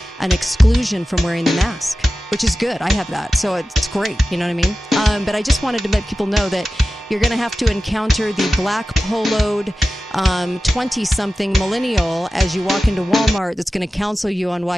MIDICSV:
0, 0, Header, 1, 2, 480
1, 0, Start_track
1, 0, Tempo, 431965
1, 1797, Time_signature, 4, 2, 24, 8
1, 14869, End_track
2, 0, Start_track
2, 0, Title_t, "Drums"
2, 342, Note_on_c, 9, 44, 59
2, 342, Note_on_c, 9, 51, 64
2, 350, Note_on_c, 9, 36, 19
2, 454, Note_off_c, 9, 44, 0
2, 454, Note_off_c, 9, 51, 0
2, 461, Note_off_c, 9, 36, 0
2, 665, Note_on_c, 9, 51, 42
2, 670, Note_on_c, 9, 36, 57
2, 776, Note_off_c, 9, 51, 0
2, 781, Note_off_c, 9, 36, 0
2, 827, Note_on_c, 9, 51, 49
2, 830, Note_on_c, 9, 36, 22
2, 938, Note_off_c, 9, 51, 0
2, 941, Note_off_c, 9, 36, 0
2, 1307, Note_on_c, 9, 44, 64
2, 1307, Note_on_c, 9, 51, 60
2, 1310, Note_on_c, 9, 36, 19
2, 1418, Note_off_c, 9, 44, 0
2, 1418, Note_off_c, 9, 51, 0
2, 1421, Note_off_c, 9, 36, 0
2, 1625, Note_on_c, 9, 51, 43
2, 1626, Note_on_c, 9, 38, 55
2, 1736, Note_off_c, 9, 51, 0
2, 1737, Note_off_c, 9, 38, 0
2, 1788, Note_on_c, 9, 51, 58
2, 1790, Note_on_c, 9, 36, 21
2, 1899, Note_off_c, 9, 51, 0
2, 1901, Note_off_c, 9, 36, 0
2, 2267, Note_on_c, 9, 44, 52
2, 2267, Note_on_c, 9, 51, 65
2, 2269, Note_on_c, 9, 36, 23
2, 2378, Note_off_c, 9, 44, 0
2, 2378, Note_off_c, 9, 51, 0
2, 2380, Note_off_c, 9, 36, 0
2, 2588, Note_on_c, 9, 51, 41
2, 2699, Note_off_c, 9, 51, 0
2, 2746, Note_on_c, 9, 51, 49
2, 2747, Note_on_c, 9, 36, 18
2, 2857, Note_off_c, 9, 51, 0
2, 2859, Note_off_c, 9, 36, 0
2, 3223, Note_on_c, 9, 44, 62
2, 3223, Note_on_c, 9, 51, 69
2, 3224, Note_on_c, 9, 36, 18
2, 3334, Note_off_c, 9, 44, 0
2, 3334, Note_off_c, 9, 51, 0
2, 3335, Note_off_c, 9, 36, 0
2, 3698, Note_on_c, 9, 51, 57
2, 3701, Note_on_c, 9, 36, 20
2, 3809, Note_off_c, 9, 51, 0
2, 3812, Note_off_c, 9, 36, 0
2, 4177, Note_on_c, 9, 44, 62
2, 4177, Note_on_c, 9, 51, 61
2, 4182, Note_on_c, 9, 36, 18
2, 4288, Note_off_c, 9, 44, 0
2, 4288, Note_off_c, 9, 51, 0
2, 4293, Note_off_c, 9, 36, 0
2, 4502, Note_on_c, 9, 51, 39
2, 4613, Note_off_c, 9, 51, 0
2, 4661, Note_on_c, 9, 51, 50
2, 4663, Note_on_c, 9, 36, 23
2, 4772, Note_off_c, 9, 51, 0
2, 4774, Note_off_c, 9, 36, 0
2, 5144, Note_on_c, 9, 44, 53
2, 5144, Note_on_c, 9, 51, 67
2, 5146, Note_on_c, 9, 36, 21
2, 5255, Note_off_c, 9, 44, 0
2, 5255, Note_off_c, 9, 51, 0
2, 5257, Note_off_c, 9, 36, 0
2, 5464, Note_on_c, 9, 51, 48
2, 5465, Note_on_c, 9, 38, 49
2, 5575, Note_off_c, 9, 51, 0
2, 5576, Note_off_c, 9, 38, 0
2, 5621, Note_on_c, 9, 51, 59
2, 5628, Note_on_c, 9, 36, 25
2, 5732, Note_off_c, 9, 51, 0
2, 5739, Note_off_c, 9, 36, 0
2, 6109, Note_on_c, 9, 44, 57
2, 6109, Note_on_c, 9, 51, 62
2, 6112, Note_on_c, 9, 36, 27
2, 6220, Note_off_c, 9, 44, 0
2, 6220, Note_off_c, 9, 51, 0
2, 6223, Note_off_c, 9, 36, 0
2, 6426, Note_on_c, 9, 51, 41
2, 6537, Note_off_c, 9, 51, 0
2, 6586, Note_on_c, 9, 51, 50
2, 6594, Note_on_c, 9, 36, 19
2, 6697, Note_off_c, 9, 51, 0
2, 6705, Note_off_c, 9, 36, 0
2, 7073, Note_on_c, 9, 44, 63
2, 7073, Note_on_c, 9, 51, 75
2, 7075, Note_on_c, 9, 36, 19
2, 7184, Note_off_c, 9, 44, 0
2, 7184, Note_off_c, 9, 51, 0
2, 7187, Note_off_c, 9, 36, 0
2, 7393, Note_on_c, 9, 51, 44
2, 7504, Note_off_c, 9, 51, 0
2, 7551, Note_on_c, 9, 51, 58
2, 7555, Note_on_c, 9, 36, 21
2, 7662, Note_off_c, 9, 51, 0
2, 7666, Note_off_c, 9, 36, 0
2, 8037, Note_on_c, 9, 36, 20
2, 8040, Note_on_c, 9, 44, 55
2, 8040, Note_on_c, 9, 51, 69
2, 8148, Note_off_c, 9, 36, 0
2, 8152, Note_off_c, 9, 44, 0
2, 8152, Note_off_c, 9, 51, 0
2, 8361, Note_on_c, 9, 51, 43
2, 8472, Note_off_c, 9, 51, 0
2, 8516, Note_on_c, 9, 36, 21
2, 8523, Note_on_c, 9, 51, 48
2, 8627, Note_off_c, 9, 36, 0
2, 8634, Note_off_c, 9, 51, 0
2, 8998, Note_on_c, 9, 36, 26
2, 9003, Note_on_c, 9, 44, 53
2, 9003, Note_on_c, 9, 51, 72
2, 9109, Note_off_c, 9, 36, 0
2, 9115, Note_off_c, 9, 44, 0
2, 9115, Note_off_c, 9, 51, 0
2, 9326, Note_on_c, 9, 51, 44
2, 9327, Note_on_c, 9, 38, 36
2, 9437, Note_off_c, 9, 51, 0
2, 9438, Note_off_c, 9, 38, 0
2, 9476, Note_on_c, 9, 36, 19
2, 9480, Note_on_c, 9, 51, 67
2, 9587, Note_off_c, 9, 36, 0
2, 9591, Note_off_c, 9, 51, 0
2, 9956, Note_on_c, 9, 36, 18
2, 9959, Note_on_c, 9, 44, 59
2, 9959, Note_on_c, 9, 51, 67
2, 10067, Note_off_c, 9, 36, 0
2, 10070, Note_off_c, 9, 44, 0
2, 10070, Note_off_c, 9, 51, 0
2, 10277, Note_on_c, 9, 51, 39
2, 10278, Note_on_c, 9, 38, 31
2, 10388, Note_off_c, 9, 51, 0
2, 10389, Note_off_c, 9, 38, 0
2, 10437, Note_on_c, 9, 36, 19
2, 10439, Note_on_c, 9, 51, 44
2, 10548, Note_off_c, 9, 36, 0
2, 10550, Note_off_c, 9, 51, 0
2, 10910, Note_on_c, 9, 44, 57
2, 10910, Note_on_c, 9, 51, 72
2, 10916, Note_on_c, 9, 36, 19
2, 11021, Note_off_c, 9, 44, 0
2, 11021, Note_off_c, 9, 51, 0
2, 11027, Note_off_c, 9, 36, 0
2, 11394, Note_on_c, 9, 51, 63
2, 11396, Note_on_c, 9, 36, 23
2, 11505, Note_off_c, 9, 51, 0
2, 11508, Note_off_c, 9, 36, 0
2, 11871, Note_on_c, 9, 44, 52
2, 11871, Note_on_c, 9, 51, 60
2, 11874, Note_on_c, 9, 36, 19
2, 11982, Note_off_c, 9, 44, 0
2, 11982, Note_off_c, 9, 51, 0
2, 11985, Note_off_c, 9, 36, 0
2, 12352, Note_on_c, 9, 36, 17
2, 12354, Note_on_c, 9, 51, 43
2, 12464, Note_off_c, 9, 36, 0
2, 12465, Note_off_c, 9, 51, 0
2, 12831, Note_on_c, 9, 36, 26
2, 12833, Note_on_c, 9, 44, 63
2, 12833, Note_on_c, 9, 51, 74
2, 12942, Note_off_c, 9, 36, 0
2, 12944, Note_off_c, 9, 44, 0
2, 12944, Note_off_c, 9, 51, 0
2, 13307, Note_on_c, 9, 36, 20
2, 13308, Note_on_c, 9, 51, 58
2, 13419, Note_off_c, 9, 36, 0
2, 13419, Note_off_c, 9, 51, 0
2, 13783, Note_on_c, 9, 44, 57
2, 13783, Note_on_c, 9, 51, 67
2, 13785, Note_on_c, 9, 36, 22
2, 13894, Note_off_c, 9, 44, 0
2, 13894, Note_off_c, 9, 51, 0
2, 13897, Note_off_c, 9, 36, 0
2, 14107, Note_on_c, 9, 51, 69
2, 14108, Note_on_c, 9, 38, 32
2, 14218, Note_off_c, 9, 51, 0
2, 14219, Note_off_c, 9, 38, 0
2, 14266, Note_on_c, 9, 36, 23
2, 14377, Note_off_c, 9, 36, 0
2, 14593, Note_on_c, 9, 38, 62
2, 14704, Note_off_c, 9, 38, 0
2, 14748, Note_on_c, 9, 36, 23
2, 14753, Note_on_c, 9, 44, 65
2, 14753, Note_on_c, 9, 51, 76
2, 14859, Note_off_c, 9, 36, 0
2, 14864, Note_off_c, 9, 44, 0
2, 14864, Note_off_c, 9, 51, 0
2, 14869, End_track
0, 0, End_of_file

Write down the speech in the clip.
an exclusion from wearing the mask. Which is good. I have that. So it's great. You know what I mean? Um, but I just wanted to let people know that you're going to have to encounter the black poloed 20 something millennial as you walk into Walmart that's going to counsel you on why